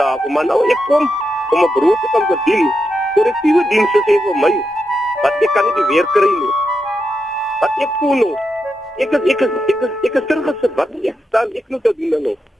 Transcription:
X:1
M:12/8
L:1/16
Q:3/8=68
K:Amix
V:1 name="Flute"
f g a2 b c' d'2 a2 c' b a3 g a2 _b2 g2 a b | [K:A] g2 b2 a2 g3 a b2 d2 d'2 e' c' d'2 c'2 b g | a8 e2 c2 A8- A2 z2 |]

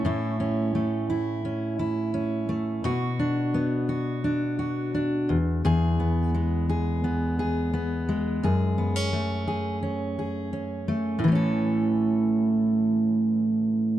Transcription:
X:1
M:4/4
L:1/16
Q:1/4=86
K:A
V:1 name="Steel-string acoustic guitar"
[A,,E]2 C2 A,2 E2 C2 E2 C2 A,2 | [B,,F]2 D2 B,2 F2 D2 F2 D2 E,,2 | [E,,G]2 B,2 G,2 G2 B,2 G2 B,2 G,2 | [F,,G]2 B, C A,2 G2 C2 G2 C2 A,2 |
[A,,E,A,CA]16 |]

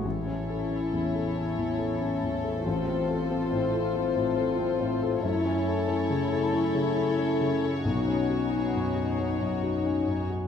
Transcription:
X:1
M:6/8
L:1/16
Q:3/8=46
K:Alyd
V:1 name="Violin section"
c12 | =c12 | c12- | c8- c3 z |]
V:2 name="Violin section"
A12- | A12 | A12 | F8- F3 z |]
V:3 name="Viola section"
E12 | =F12 | E12 | D8- D3 z |]
V:4 name="French horn section"
[CE]12 | [=C=F]12 | [A,E]12 | [CD]8- [CD]2 z2 |]
V:5 name="Grand piano"
A,,, C A C E,, A C E,, A C E,, A | A,,, =C A C A,, A C A,, A C A,, A | F,, C A C C, A C C, A C C, A | B,,, C F C F,, F C F,, F C F,, F |]
V:6 name="Cello section" clef=bass
A,,12- | A,,12 | F,,12 | B,,8- B,,3 z |]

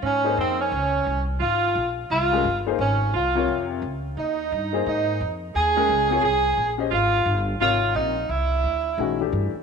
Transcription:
X:1
M:4/4
L:1/8
Q:"Swing" 1/4=174
K:Dblyd
V:1 name="Upright piano"
z [B,EAc]3 z4 | z4 z [A,DGB] z [B,EAc] | z3 [C,FBd]3 z2 | z3 [B,EAc]3 z2 |
z [A,DBg]2 [CFBd] z3 [DGce] | z4 [C,FBd]3 z | z4 [E,A,D_G] [=E,=A,=D=G]2 z |]
V:2 name="Alto saxophone"
D2 C D4 z | F3 z F3 z | D2 F3 z3 | E4 E3 z |
A4 A3 z | F3 z F2 E2 | =E6 z2 |]
V:3 name="Tenor saxophone"
D2 C D4 z | F3 z F3 z | D2 F3 z3 | E4 E3 z |
A4 A3 z | F3 z F2 E2 | =E6 z2 |]
V:4 name="Upright bass" clef=bass
A,,2 F,,2 D,,2 C,,2 | A,,,2 B,,,2 C,,2 G,,,2 | A,,,2 C,,2 F,,2 D,,2 | E,,2 G,,2 A,,2 F,,2 |
E,,2 D,,2 C,,2 B,,,2 | A,,,2 G,,,2 A,,,2 B,,,2 | C,,2 =D,,2 B,,,2 G,, z |]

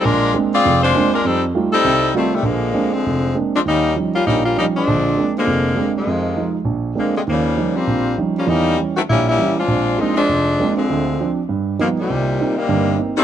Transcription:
X:1
M:4/4
L:1/8
Q:"Swing" 1/4=199
K:Fmix
V:1 name="Saxophone section"
[_A,DFB]2 z [CF_Ad]2 [A,DFc]2 [A,DFB] | [G,CEA] z2 [G,CEA]3 [E,G,A,C] [C,E,G,A,] | [K:Bbmix] [D,F,A,B,]3 [D,F,A,C]3 z [F,A,CD] | [G,B,_DE]2 z [G,B,DF] [G,B,DE] [G,B,DF] [G,B,DE] [F,A,C=D]- |
[F,A,CD]3 [D,F,A,B,]4 [C,E,F,A,]- | [C,E,F,A,]3 z3 [D,F,A,B,] [C,D,F,A,] | [_D,F,G,B,]3 [F,G,B,C]3 z [F,G,B,_D] | [G,B,^CE]2 z [E,=A,=C_G] [=G,B,^C=E] [G,B,CE]2 [_A,=CDF]- |
[A,CDF]2 [F,A,CE] [F,A,CD]4 [D,F,A,C]- | [D,F,A,C]3 z3 [=B,,^D,F,^A,] [^A,,C,D,G,]- | [^A,,C,^D,G,]3 [C,E,G,B,]3 z [E,G,=A,C] |]
V:2 name="Grand piano" clef=bass
B,,,2 [_A,B,CD] z [F,,,F,,]2 [A,B,CD] z | F,,2 [G,A,EF] z [C,,C,]2 [G,A,EF] z | [K:Bbmix] B,,,2 [A,B,CD] z F,,,2 [A,B,CD] z | E,,2 [F,G,_DE] z [B,,,B,,]2 [F,G,DE] z |
[B,,,D,]2 [A,B,CD] z [F,,,F,,]2 [A,B,CD] z | F,,2 [F,A,E] z B,,,2 [A,B,CD] z | E,,2 [F,G,_DE] z B,,,2 [F,G,DE] z | [=E,,=E,]2 [E,G,^C] z [B,,,B,,]2 [E,G,C] z |
B,,,2 [A,B,CD] z F,,,2 [A,B,CD] z | [D,,D,]2 [F,CD] z G,,2 [F,G,=B,^D] z | C,,2 [B,CE] z [G,,,G,,]2 [B,CE] z |]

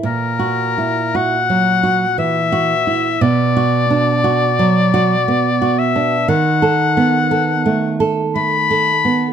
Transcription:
X:1
M:3/4
L:1/16
Q:1/4=58
K:Bm
V:1 name="Oboe"
^A4 f4 e4 | d8- d2 e2 | [K:Bphr] f6- f z b4 |]
V:2 name="Nylon-string guitar"
(3^A,,2 F2 E2 (3F2 F,2 F2 (3E,2 F2 E2 | (3B,,2 F2 D2 (3F2 F,2 F2 (3B,2 F2 D2 | [K:Bphr] (3^D,2 A2 B,2 (3A2 A,2 A2 (3A,2 A2 B,2 |]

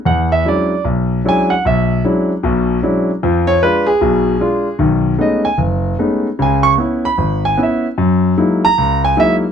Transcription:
X:1
M:4/4
L:1/8
Q:"Swing" 1/4=151
K:E
V:1 name="Grand piano"
f e =d2 z2 g f | e2 z6 | z c _c _A4- A | z2 d g z4 |
g c' z b2 g e z | z3 ^a2 g e z |]
V:2 name="Grand piano"
E,,2 [F,G,C=DE] z B,,,2 [F,G,CDE] z | B,,,2 [F,G,C=DE] z [B,,,B,,]2 [F,G,CDE] z | [=F,,=F,]2 [_A,=D=F] z [_C,,_C,]2 [A,DF] z | [B,,,D,]2 [G,A,B,CD] z F,,,2 [G,A,B,CD] z |
[C,,C,]2 [B,CE] z G,,,2 [B,CE] z | F,,2 [F,G,^A,DE] z C,,2 [F,G,A,DE] z |]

